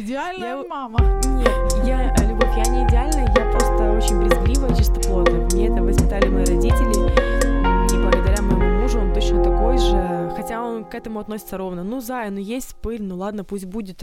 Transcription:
0.98 F1 F4 G4, kick
1.16 A#4 G5
1.23 closed hi-hat
1.46 C5, cross-stick
1.69 G#5, closed hi-hat
2.17 kick, closed hi-hat, low bongo
2.41 cross-stick
2.65 closed hi-hat
2.89 kick
3.12 closed hi-hat
3.27 kick
3.36 G#4, cross-stick
3.55 C5
3.60 cross-stick, closed hi-hat
4.08 closed hi-hat
4.31 cross-stick
4.46 kick
4.55 closed hi-hat
4.69 low bongo
4.79 F1 A#3, kick
5.03 closed hi-hat
5.25 C#4, cross-stick
5.50 closed hi-hat
5.98 kick, closed hi-hat, low bongo
6.22 cross-stick
6.46 closed hi-hat
6.70 C5, kick
6.94 closed hi-hat
7.08 kick
7.17 C#5, cross-stick
7.41 cross-stick, closed hi-hat
7.64 A#4
7.89 closed hi-hat
8.12 cross-stick
8.27 kick
8.37 closed hi-hat
8.51 low bongo
8.60 F1 F4 G#4
8.67 C5
8.76 G5
8.82 G#5

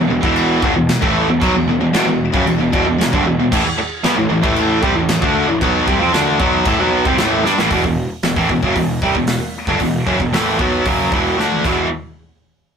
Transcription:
0.10 E1 E2 B2
0.23 E1 E2 B2 E3, kick
0.36 china
0.62 G1 G2 D3, kick
0.75 E1 E2 B2
0.89 snare, china
1.01 A1 A2 E3 A3, kick
1.28 E1 E2 B2
1.42 B1 B2 F#3, kick, china
1.54 E1 E2 B2
1.68 E1 E2 B2
1.80 E1 E2 B2
1.93 E1 E2 B2, snare, china
2.06 E1 E2 B2
2.32 F#1 F#2 C#3, kick
2.46 E1 E2 B2, china
2.58 E1 E2 B2
2.72 E1 E2 B2, kick
2.85 E1 E2 B2
2.98 E1 E2 B2, snare, china
3.12 G1 G2 D3, kick
3.24 E1 E2 B2
3.37 E1 E2 B2
3.52 A1 A2 E3, kick, crash, china
3.65 muted overdriven electric guitar stroke, muted picked electric bass stroke, muted distorted electric guitar stroke
3.77 muted picked electric bass stroke, muted overdriven electric guitar stroke, muted distorted electric guitar stroke
4.04 E2 E3 B3, snare, china
4.17 A1 A2 E3
4.29 A1 A2 E3
4.43 A1 A2 E3 A3, kick
4.56 china
4.82 C2 C3 G3, kick
4.96 A1 A2 E3
5.09 snare, china
5.22 D2 D3 A3 D4, kick
5.47 A1 A2 E3
5.61 B1 B2 F#3 B3, kick, china
5.87 C2 C3 G3, kick
6.00 F2 F3 C4
6.13 D2 D3 A3 D4, snare, china
6.39 B1 B2 F#3 B3, kick
6.65 A1 A2 E3, kick, china
6.80 B1 B2 F#3 B3
7.05 C2 C3 G3, kick
7.18 A1 A2 E3 A3, snare, china
7.45 G2 G3 D4, snare
7.58 A1 A2 E3, snare
7.71 E1 E2 B2, kick, open hi-hat
7.84 E1 E2 B2, kick
8.23 E1 E2 B2, snare, open hi-hat
8.36 A1 A2 E3, kick
8.49 E1 E2 B2, kick
8.62 F#1 F#2 C#3, kick
8.76 E1 E2 B2, kick, open hi-hat
9.02 C2 C3 G3, kick
9.15 E1 E2 B2, kick
9.27 snare, open hi-hat
9.67 G1 G2 D3, kick
9.80 E1 E2 B2, kick, open hi-hat
10.06 F#1 F#2 C#3, kick
10.20 E1 E2 B2, kick
10.33 A1 A2 E3 A3, snare, open hi-hat
10.59 B1 B2 F#3 B3, kick
10.85 F#1 F#2 C#3 F#3, kick, open hi-hat
11.12 E1 E2 B2 E3, kick
11.38 D2 D3 A3 D4, snare
11.52 high tom
11.64 E1 E2 B2 E3, kick, crash

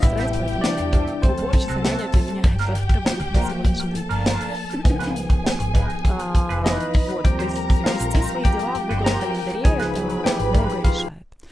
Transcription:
0.02 A1 C3 G3 B3 E4 G4 E5 G5, muted clean electric guitar stroke, kick, closed hi-hat
0.18 C4 G4 A4, snare, closed hi-hat
0.33 muted clean electric guitar stroke, closed hi-hat
0.48 muted clean electric guitar stroke, closed hi-hat
0.61 D4 D5, muted clean electric guitar stroke, muted fingered electric bass stroke, snare
0.77 E2, muted clean electric guitar stroke, closed hi-hat
0.93 C4 G4 A4, kick, closed hi-hat
1.07 muted clean electric guitar stroke, closed hi-hat
1.22 D2 F#3 A3 C4 A4 C5 A5, muted clean electric guitar stroke, kick, closed hi-hat
1.38 muted clean electric guitar stroke, closed hi-hat
1.53 kick, closed hi-hat
1.68 C2 C4 F#4 A4, closed hi-hat
1.82 A3 C4 F#4 A4, snare
1.99 closed hi-hat
2.12 muted clean electric guitar stroke, kick, open hi-hat
2.28 muted clean electric guitar stroke, closed hi-hat
2.44 G1 G4 G5, muted clean electric guitar stroke, kick, closed hi-hat
2.59 D4 F4 A#4, snare, closed hi-hat
2.75 muted clean electric guitar stroke, closed hi-hat
2.89 muted clean electric guitar stroke, kick, closed hi-hat
3.05 muted clean electric guitar stroke, muted fingered electric bass stroke, snare
3.20 D2, muted clean electric guitar stroke, closed hi-hat
3.34 F3 A3 A#3 D4 F4 A#4, kick, closed hi-hat
3.49 muted clean electric guitar stroke, closed hi-hat
3.65 muted clean electric guitar stroke, kick, closed hi-hat
3.80 muted clean electric guitar stroke, closed hi-hat
3.94 A4 A5, muted fingered electric bass stroke, closed hi-hat
4.09 G1 D4 F4 A#4, closed hi-hat
4.24 D4 F4 A#4, snare
4.41 closed hi-hat
4.54 muted clean electric guitar stroke, open hi-hat
4.70 muted clean electric guitar stroke, closed hi-hat
4.84 C#2 D#3 F3 B3 G#4 G#5, muted clean electric guitar stroke, kick, closed hi-hat
4.99 D#4 F4 B4, snare, closed hi-hat
5.15 muted clean electric guitar stroke, closed hi-hat
5.29 muted clean electric guitar stroke, kick, closed hi-hat
5.44 muted clean electric guitar stroke, muted fingered electric bass stroke, snare
5.59 G#1, muted clean electric guitar stroke, closed hi-hat
5.74 D#4 F4 B4, kick, closed hi-hat
5.89 muted clean electric guitar stroke, closed hi-hat
6.04 muted clean electric guitar stroke, kick, closed hi-hat
6.19 muted clean electric guitar stroke, closed hi-hat
6.35 muted fingered electric bass stroke, kick, closed hi-hat
6.49 F1 D#4 F4 B4, closed hi-hat
6.64 D#4 F4 B4 D#5 B5, snare
6.80 closed hi-hat
6.94 muted clean electric guitar stroke, kick, open hi-hat
7.09 muted clean electric guitar stroke, closed hi-hat
7.24 D#2 F3 G3 C4 G4 A#4 G5 A#5, muted clean electric guitar stroke, kick, closed hi-hat
7.39 D#4 G4 C5, closed hi-hat
7.54 muted clean electric guitar stroke, closed hi-hat
7.69 muted clean electric guitar stroke, kick, closed hi-hat
7.84 F4 F5, muted clean electric guitar stroke, muted fingered electric bass stroke, snare
8.00 A#1, muted clean electric guitar stroke, closed hi-hat
8.14 D#4 G4 C5, kick, closed hi-hat
8.29 muted clean electric guitar stroke, closed hi-hat
8.44 G4 G5, muted clean electric guitar stroke, kick, closed hi-hat
8.59 muted clean electric guitar stroke, closed hi-hat
8.74 G4 G5, muted fingered electric bass stroke, closed hi-hat
8.89 G1 D#4 G4 C5, closed hi-hat
9.04 D#4 G4 A#4 C5 A#5, snare
9.21 closed hi-hat
9.35 muted clean electric guitar stroke, open hi-hat
9.50 muted clean electric guitar stroke, closed hi-hat
9.64 C#2 F3 B3 D#4 G#4 B4 G#5 B5, muted clean electric guitar stroke, kick, closed hi-hat
9.80 D#4 F4 B4, snare, closed hi-hat
9.94 muted clean electric guitar stroke, closed hi-hat
10.09 muted clean electric guitar stroke, closed hi-hat
10.24 G4 G5, muted clean electric guitar stroke, muted fingered electric bass stroke, snare
10.38 G#1, muted clean electric guitar stroke, closed hi-hat
10.53 D#4 F4 B4, kick, closed hi-hat
10.68 muted clean electric guitar stroke, closed hi-hat
10.84 F4 F5, muted clean electric guitar stroke, kick, closed hi-hat
10.99 muted clean electric guitar stroke, closed hi-hat

